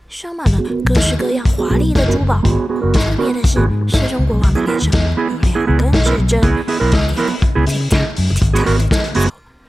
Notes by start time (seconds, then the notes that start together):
0.46 G#1, muted clean electric guitar stroke, kick, closed hi-hat
0.58 B3 F#4 G#4
0.70 B3 F#4 A#4
0.82 B1, muted clean electric guitar stroke
0.95 kick, snare, closed hi-hat
1.08 muted clean electric guitar stroke
1.19 B3 F#4 G#4
1.33 muted clean electric guitar stroke
1.45 muted clean electric guitar stroke, kick, closed hi-hat
1.58 B3 F#4 G#4
1.70 B1 B3 F#4 G#4
1.83 muted clean electric guitar stroke
1.95 F#1, muted clean electric guitar stroke, kick, snare, closed hi-hat
2.08 B3 F#4 A#4
2.19 F#1, muted clean electric guitar stroke
2.32 muted clean electric guitar stroke
2.43 G#1 B3 F#4 G#4, kick, closed hi-hat
2.69 B3 F#4 G#4
2.82 F#1 B3 F#4 A#4
2.94 G#1, kick, snare, closed hi-hat
3.06 muted clean electric guitar stroke
3.18 B3 F#4 A#4
3.31 muted clean electric guitar stroke
3.43 muted clean electric guitar stroke, kick, closed hi-hat
3.56 G#1 B3 F#4 G#4
3.68 G#2, muted clean electric guitar stroke
3.81 muted clean electric guitar stroke
3.92 G#2, muted clean electric guitar stroke, kick, snare, closed hi-hat
4.05 muted clean electric guitar stroke
4.19 C#2
4.30 B1, muted clean electric guitar stroke
4.42 C#2, muted clean electric guitar stroke, kick, closed hi-hat
4.55 B3 E4 G#4
4.67 B3 E4 A#4
4.81 D#2, muted clean electric guitar stroke
4.92 E2, kick, snare, closed hi-hat
5.06 muted clean electric guitar stroke
5.17 B3 E4 G#4
5.30 muted clean electric guitar stroke
5.43 muted clean electric guitar stroke, kick, closed hi-hat
5.55 B3 E4 G#4
5.67 C#2 B3 E4 G#4
5.80 muted clean electric guitar stroke
5.92 B1, muted clean electric guitar stroke, kick, snare, closed hi-hat
6.06 B3 E4 A#4
6.17 B1, muted clean electric guitar stroke
6.31 muted clean electric guitar stroke
6.42 C#2 B3 E4 G#4, kick, closed hi-hat
6.68 B3 E4 G#4, open hi-hat
6.80 B1 B3 E4 A#4
6.92 C#2, kick, snare, closed hi-hat
7.06 muted clean electric guitar stroke
7.17 B3 E4 A#4, open hi-hat
7.31 muted clean electric guitar stroke
7.42 muted clean electric guitar stroke, kick, closed hi-hat
7.55 C#2 B3 E4 G#4
7.66 C#3, muted clean electric guitar stroke, open hi-hat
7.80 muted clean electric guitar stroke
7.92 C#3, muted clean electric guitar stroke, kick, snare, closed hi-hat
8.06 muted clean electric guitar stroke
8.17 F#2, open hi-hat
8.30 F#1, muted clean electric guitar stroke
8.41 G#1, muted clean electric guitar stroke, kick, closed hi-hat
8.54 B3 F#4 G#4, closed hi-hat
8.65 G#1 B3 F#4 A#4, open hi-hat
8.79 muted clean electric guitar stroke, closed hi-hat
8.91 kick, snare
9.04 muted clean electric guitar stroke, closed hi-hat
9.15 F#1 B3 F#4 G#4, open hi-hat